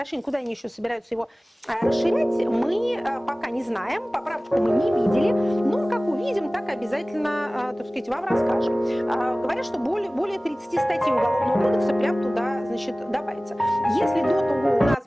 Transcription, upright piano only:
1.82 4.22 A#3 medium
1.82 4.22 F4 medium
1.82 4.23 G#4 medium
1.82 4.24 C5 medium
1.87 4.24 C#5 medium
1.87 4.25 D#5 medium
4.51 4.67 F4 medium
4.51 4.67 C#5 medium
4.68 4.91 G4 medium
4.68 4.90 D#5 medium
4.92 5.30 G#4 soft
4.92 5.30 F5 medium
5.06 8.27 G#3 medium
5.06 8.28 F4 medium
5.06 8.29 G4 medium
5.10 8.29 C5 medium
5.10 8.30 D#5 medium
8.30 11.51 A#3 medium
8.30 11.52 F4 medium
8.30 11.53 G#4 medium
8.34 10.72 C5 medium
8.34 10.73 C#5 medium
8.34 10.74 D#5 medium
10.76 10.99 C5 medium
10.76 10.99 G#5 medium
11.01 11.16 D#5 medium
11.01 11.16 C6 medium
11.17 11.39 C#5 medium
11.17 11.39 A#5 medium
11.41 11.58 C5 soft
11.41 11.79 G#5 medium
11.54 14.76 G#3 medium
11.54 13.95 F4 medium
11.54 13.96 G4 medium
11.60 13.97 C5 medium
11.60 13.98 D#5 medium
13.60 13.82 A#5 medium
13.84 13.99 G#5 medium
14.00 14.23 D#4 medium
14.00 14.23 C5 medium
14.00 14.22 F5 medium
14.24 14.62 G4 medium
14.24 14.77 D#5 medium
14.64 14.95 G#4 medium
14.64 14.95 F5 medium
14.80 14.95 C#4 medium
14.80 14.95 C#5 medium

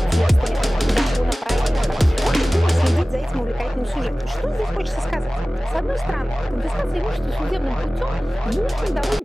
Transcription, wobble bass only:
0.00 0.11 E1 medium
0.12 0.28 E2 medium
0.29 0.79 E1 loud
0.81 1.31 E1 loud
1.49 1.99 E1 medium
2.01 2.51 E1 loud
2.52 3.02 E2 loud
3.03 8.50 E1 medium
8.52 9.19 E1 medium

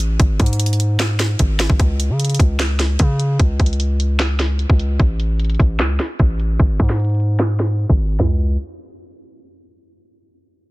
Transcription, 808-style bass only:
0.00 0.18 A1 loud
0.20 0.39 G#1 loud
0.40 1.36 G#2 loud
1.40 1.68 G#1 loud
1.70 1.79 G#1 loud
1.80 2.11 C#2 loud
2.10 2.38 C#3 loud
2.40 2.97 C#2 loud
3.00 3.38 C#3 loud
3.40 3.59 C#2 loud
3.60 4.66 C#2 loud
4.70 4.98 C#2 loud
5.00 5.57 A1 loud
5.60 5.81 A1 loud
5.80 5.99 C#2 loud
6.20 6.58 A1 loud
6.60 6.79 G#1 loud
6.80 7.86 G#2 loud
7.90 8.18 G#1 loud
8.20 8.57 C#2 loud

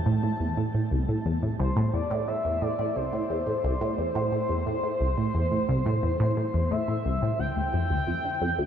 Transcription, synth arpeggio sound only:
0.06 0.20 A2 medium
0.23 0.29 A2 medium
0.40 0.54 E2 medium
0.57 0.63 A2 medium
0.74 0.80 A2 medium
0.91 1.05 C2 medium
1.09 1.18 A2 medium
1.26 1.35 E2 medium
1.43 1.48 A2 medium
1.60 1.69 C2 loud
1.77 1.90 A2 loud
1.94 1.99 E2 medium
2.11 2.24 A2 medium
2.28 2.33 A2 medium
2.45 2.58 E2 medium
2.62 2.67 A2 medium
2.79 2.84 A2 medium
2.96 3.10 C2 medium
3.13 3.22 A2 medium
3.30 3.39 E2 medium
3.47 3.52 A2 medium
3.64 3.73 C2 loud
3.81 3.95 A2 medium
3.98 4.04 E2 medium
4.15 4.29 A2 loud
4.32 4.38 A2 medium
4.49 4.63 E2 medium
4.66 4.72 A2 medium
4.83 4.89 A2 medium
5.00 5.14 C2 medium
5.18 5.27 A2 medium
5.35 5.44 E2 medium
5.52 5.57 A2 medium
5.69 5.78 C2 loud
5.86 5.99 A2 medium
6.03 6.08 E2 medium
6.20 6.34 A2 medium
6.37 6.42 A2 medium
6.54 6.68 E2 medium
6.71 6.76 A2 medium
6.88 6.94 A2 medium
7.05 7.19 C2 medium
7.22 7.31 A2 medium
7.39 7.45 D2 medium
7.56 7.62 D2 medium
7.73 7.87 F2 medium
7.90 7.99 D2 medium
8.07 8.13 F2 medium
8.24 8.30 D3 medium
8.41 8.51 F2 loud
8.59 8.67 D2 loud

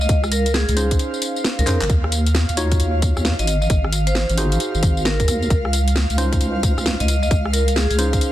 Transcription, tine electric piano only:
0.77 1.65 C#4 medium
0.77 1.65 D#4 medium
0.77 1.65 G#4 medium
0.77 1.65 C5 medium
1.67 1.78 C#4 medium
1.67 1.78 D#4 medium
1.67 1.78 G#4 medium
1.67 1.78 C5 medium
2.57 3.46 D#4 medium
2.57 3.46 F4 medium
2.57 3.46 F#4 medium
2.57 3.46 C#5 medium
4.38 5.49 D#4 medium
4.38 5.49 F#4 medium
4.38 5.49 G#4 medium
4.38 5.49 C5 medium
6.18 7.07 C#4 medium
6.18 7.07 D#4 medium
6.18 7.07 F4 medium
6.18 7.07 C5 medium
7.99 8.32 C#4 medium
7.99 8.32 D#4 medium
7.99 8.32 G#4 medium
7.99 8.32 C5 medium

